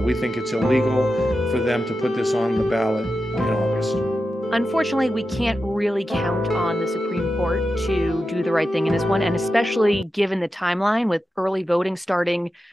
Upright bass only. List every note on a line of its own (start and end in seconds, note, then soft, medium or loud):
0.62 1.06 A1 loud
1.18 1.28 C2 medium
1.30 1.58 E2 medium
2.56 2.66 A1 medium
3.04 3.31 A#1 medium
3.37 3.82 A1 loud
3.94 5.28 G1 medium
5.32 5.59 C2 medium
6.14 6.58 A1 loud
7.17 8.03 C2 medium
8.90 9.34 A1 loud
9.93 10.03 G1 medium